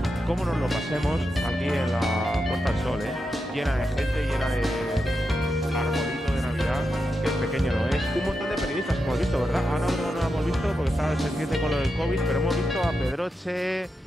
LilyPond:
<<
  \new Staff \with { instrumentName = "Lead electric guitar" } { \time 4/4 \key bes \dorian \tempo 4 = 91 r4 des''4 d''4 \tuplet 3/2 { ges''8 f''8 ees''8~ } | ees''2 \tuplet 3/2 { c''4 ees''8~ ees''4 c''8 } | \tuplet 3/2 { bes'4 bes'8 } des''4 c''4 \tuplet 3/2 { bes'4 c''8 } | d''2. r4 |
r4. bes'16 des''8 bes'4 des''8. | }
  \new Staff \with { instrumentName = "Electric slide guitar" } { \time 4/4 \key bes \dorian r1 | r1 | r1 | r4. des''16 bes'4.~ bes'16 bes'8 |
r1 | }
  \new Staff \with { instrumentName = "Clean electric guitar" } { \time 4/4 \key bes \dorian <f c' d' aes'>16 r8 <c' d' aes'>16 r4. <f c' d' aes'>16 r16 <f c' d' aes'>16 r8. | <ges c' ees' bes'>16 r8 <c' ees' bes'>16 r4. <ges c' ees' bes'>16 r16 <ges c' ees' bes'>16 r8. | <g des' f' bes'>16 r8 <des' f' bes'>16 r4 <ges c' ees' bes'>16 r16 <ges c' ees' bes'>16 r16 <ges c' ees' bes'>16 r8. | <f c' d' aes'>16 r8 <c' d' aes'>16 r4. <f c' d' aes'>16 r16 <f c' d' aes'>16 r8. |
<f bes des' g'>16 r8 <bes des' g'>16 r4. <f bes des' g'>16 r16 <f bes des' g'>16 r8. | }
  \new Staff \with { instrumentName = "Tonewheel organ" } { \time 4/4 \key bes \dorian r8 <c aes d' f'>4~ <c aes d' f'>16 r8 <aes c' d' f'>8 r16 <aes c' d' f'>16 r16 <aes c' d' f'>16 r16 | <bes c' ees' ges'>16 r16 <bes c' ees' ges'>4. r8 <bes c' ees' ges'>8 r16 <bes c' ees' ges'>8. | r8 <bes des' f' g'>4~ <bes des' f' g'>16 r8 <bes c' ees' ges'>8 r16 <bes c' ees' aes'>16 r16 <bes c' ees' ges'>16 r16 | <aes c' d' f'>16 r16 <aes c' d' f'>4. r8 <aes c' d' f'>8 r16 <aes c' d' f'>8. |
r8 <g bes des' f'>4~ <g bes des' f'>16 r8 <g bes des' ees'>8 r16 <g bes des' f'>16 r16 <g bes des' f'>16 r16 | }
  \new Staff \with { instrumentName = "Fingered electric bass" } { \clef bass \time 4/4 \key bes \dorian bes,,4~ bes,,16 r16 f,8 f,4. f,8 | aes,,8 r4 aes,,8 aes,,4~ aes,,16 r16 aes,,8 | ees,4~ ees,16 r16 ees,8 aes,,4. f,8 | bes,,8 r4 bes,,8 bes,,4~ bes,,16 r16 bes,,8 |
ees,4~ ees,16 r16 bes,,8 bes,,4. bes,,8 | }
  \new DrumStaff \with { instrumentName = "Drums" } \drummode { \time 4/4 <hh bd>8 hh8 <hh sn tamb>8 <hh bd>8 <hh bd>8 hh16 sn16 <hh sn tamb>8 <hh bd>8 | <hh bd>8 hh8 <hh sn tamb>8 <hh bd>8 <hh bd>8 hh8 <hh sn tamb>8 <hh bd>8 | <hh bd>8 hh8 <hh sn tamb>8 <hh bd>8 <hh bd>8 hh16 sn16 <hh sn tamb>8 <hh bd>8 | <hh bd>8 hh8 <hh sn tamb>8 <hh bd>8 <hh bd>8 hh8 <hh sn tamb>8 <hh bd>8 |
<hh bd>8 <hh bd>8 <hh sn tamb>8 hh8 <hh bd>8 hh8 <hh sn tamb>8 <hh bd>8 | }
>>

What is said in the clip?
Cómo nos lo pasemos aquí en la Puerta del Sol, ¿eh? Llena de gente, llena de arbolito de Navidad. que pequeño no es. Un montón de periodistas hemos visto, ¿verdad? A Ana Obregón no la hemos visto porque está, se entiende con lo del COVID, pero hemos visto a Pedroche,